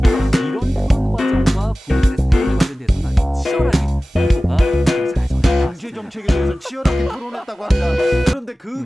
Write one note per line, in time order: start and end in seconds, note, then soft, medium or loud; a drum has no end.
0.03 0.26 C4 medium
0.03 0.26 F#4 medium
0.03 0.26 A#4 medium
0.03 kick loud
0.03 open hi-hat medium
0.19 0.31 G#1 medium
0.33 0.55 C4 medium
0.33 0.55 F#4 medium
0.33 0.55 A#4 medium
0.33 snare loud
0.33 clap medium
0.33 closed hi-hat medium
0.61 0.75 F#1 medium
0.61 open hi-hat medium
0.75 0.87 G1 medium
0.90 1.14 G#1 loud
0.90 kick loud
0.90 closed hi-hat medium
1.18 1.40 C4 loud
1.18 1.40 F#4 loud
1.18 1.41 C5 loud
1.18 closed hi-hat medium
1.33 1.47 F#1 medium
1.47 1.70 G#1 loud
1.47 snare loud
1.47 clap medium
1.47 closed hi-hat loud
1.61 closed hi-hat soft
1.75 open hi-hat medium
1.90 2.02 C2 medium
1.90 2.11 C4 medium
1.90 2.11 F#4 medium
1.90 2.11 A#4 medium
2.03 kick medium
2.03 closed hi-hat medium
2.18 2.30 C2 loud
2.18 closed hi-hat soft
2.32 2.54 C4 medium
2.32 2.54 F#4 medium
2.32 2.54 A#4 medium
2.32 kick medium
2.32 open hi-hat medium
2.47 2.58 G#1 medium
2.61 snare loud
2.61 clap loud
2.61 closed hi-hat loud
2.88 3.00 F#1 medium
2.88 kick loud
2.88 open hi-hat medium
3.03 3.17 C2 medium
3.17 3.41 C#2 loud
3.17 kick loud
3.17 closed hi-hat medium
3.45 3.67 F4 medium
3.45 3.67 B4 medium
3.45 3.67 D#5 medium
3.45 closed hi-hat medium
3.59 3.71 B1 medium
3.73 3.97 C#2 loud
3.73 snare loud
3.73 clap medium
3.73 closed hi-hat loud
3.88 closed hi-hat soft
4.02 open hi-hat medium
4.15 4.27 F2 medium
4.15 4.38 F4 medium
4.15 4.38 B4 medium
4.15 4.38 D#5 medium
4.30 muted fingered electric bass stroke medium
4.30 kick loud
4.30 closed hi-hat medium
4.44 4.56 F2 medium
4.59 4.81 F4 medium
4.59 4.81 B4 medium
4.59 4.81 D#5 medium
4.59 kick loud
4.59 open hi-hat medium
4.73 4.85 C#2 medium
4.87 5.09 F4 medium
4.87 5.09 B4 medium
4.87 5.09 D#5 loud
4.87 snare loud
4.87 clap loud
4.87 closed hi-hat medium
5.15 5.27 B1 medium
5.15 open hi-hat medium
5.30 5.42 C2 medium
5.44 5.63 C#2 loud
5.44 5.63 F4 loud
5.44 5.64 B4 loud
5.44 5.64 F5 loud
5.44 kick loud
5.44 snare loud
5.44 crash medium
6.28 6.48 C#2 loud
6.28 6.48 F4 medium
6.28 6.48 B4 medium
6.28 6.48 D#5 loud
6.28 kick loud
6.28 snare loud
6.85 7.05 C#2 loud
6.85 7.05 F4 loud
6.85 7.05 B4 loud
6.85 7.06 D#5 loud
6.85 kick loud
6.85 snare loud
6.85 crash medium
7.70 7.94 C#2 loud
7.70 8.33 B4 loud
7.70 kick loud
7.70 crash medium
7.98 8.20 F4 medium
7.98 8.21 B4 medium
7.98 8.21 D#5 medium
7.98 open hi-hat medium
8.12 8.24 B1 medium
8.27 8.33 C#2 medium
8.27 snare loud
8.27 clap medium
8.27 closed hi-hat loud